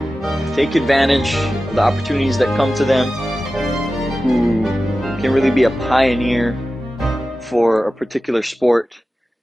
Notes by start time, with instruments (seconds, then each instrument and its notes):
Already playing: cello section D#2, double bass section D#2, french horn section G3 C4, harp C4 D#4 G4
0.04 harp D#3, viola section C4 G4
0.09 harp G3
0.14 harp A#3
0.18 harp D#4, violin section G4
0.22 double bass section D#2, cello section D#2, bassoon G3, viola section G3 D#4, french horn section A#3, clarinet A#4, flute A#4, cor anglais D#5, violin section G5
0.40 viola section A#3 G4, violin section D#4 D#5, flute G4
0.59 cello section D#2, double bass section D#2, viola section G3 D#4
0.77 viola section A#3 G4, violin section A#4 A#5, flute D5
0.94 cello section D#2, double bass section D#2, viola section G3 D#4, violin section G#4 G#5, flute C5
1.14 harp G2, viola section A#3 G4
1.20 harp A#3
1.24 harp D#4
1.32 double bass section G1, timpani G2, cello section G2, bassoon G3, viola section G3 D#4, french horn section G3, violin section G4 G5, clarinet A#4, flute A#4, cor anglais D#5
1.50 viola section A#3 G4, violin section F4 F5, flute G#4
1.68 double bass section G1, cello section G2, viola section G3 D#4, violin section D#4 D#5, flute G4
1.87 viola section A#3 G4
2.05 double bass section G1, cello section G2, viola section G3 D#4
2.24 harp G#2, viola section A#3 G4, violin section A#4 A#5, flute D5
2.30 harp G#3
2.35 harp C4
2.39 cello section G#2, viola section G#3 D#4, bassoon G#3, harp D#4, clarinet C5, flute C5, cor anglais D#5, violin section G#5
2.44 double bass section G#1, french horn section G#3 C4, violin section G#4
2.60 viola section C4 G#4
2.78 double bass section G#1, cello section G#2, viola section G#3 D#4
2.97 viola section C4 G#4, violin section D#5 D#6, flute G5
3.16 double bass section G#1, cello section G#2, viola section G#3 D#4, violin section D5 D6, flute F5
3.34 harp F2, viola section C4 G#4
3.42 harp G#3, violin section C5, flute D#5
3.46 harp C4, violin section C6
3.51 double bass section F1, viola section F3 D4, bassoon G#3, harp D4, violin section C5 C6, cor anglais D5, flute F5
3.55 cello section F2, french horn section D4, clarinet C5
3.72 viola section G#3 C4
3.90 double bass section F1, cello section F2, viola section F3 D4, violin section A#4 A#5, flute D5
4.09 viola section G#3 C4, violin section G4 G5, flute A#4
4.27 double bass section F1, cello section F2, viola section F3 D4, violin section G#4 G#5, flute C5
4.44 harp G2, viola section G#3 C4
4.51 harp G3
4.56 harp B3
4.60 double bass section G1, cello section G2, bassoon G3, viola section G3 B3, french horn section B3, harp D4, violin section D4, flute G4, clarinet B4, cor anglais D5
4.65 violin section D5
4.82 harp G#2, violin section C4 C5, flute D#4
4.89 harp C4
4.93 harp F4
5.01 double bass section G#1, cello section G#2, viola section F3 C4, bassoon G#3, french horn section C4 F4, clarinet C5, cor anglais F5
5.19 harp G2, violin section G4 G5, flute A#4
5.27 harp B3
5.32 harp D4
5.36 double bass section G1, viola section G3 B3, french horn section B3 G#4, violin section F4, harp G#4
5.40 cello section G2, bassoon G#3, flute G#4, clarinet B4, cor anglais D5, violin section F5
5.62 harp C3
5.66 harp C4, violin section D4 D5, flute F4
5.71 harp D#4
5.75 double bass section C2, viola section D#3 C4, violin section C4, french horn section C4, flute D#4, harp G4
5.79 cello section C3, bassoon G3, french horn section D#4, violin section C5, clarinet C5, cor anglais D#5
6.18 viola section G3
6.38 viola section D#3
6.80 viola section A#3
6.95 harp C3 C4, bassoon G3
6.99 double bass section C2, cello section C3, timpani C3, viola section D#3 C4, violin section C4 C5, french horn section C4 D#4, harp D#4, flute G4, clarinet C5, cor anglais D#5
7.03 harp G4 D#5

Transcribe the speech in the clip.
take advantage of the opportunities that come to them, who can really be a pioneer for a particular sport,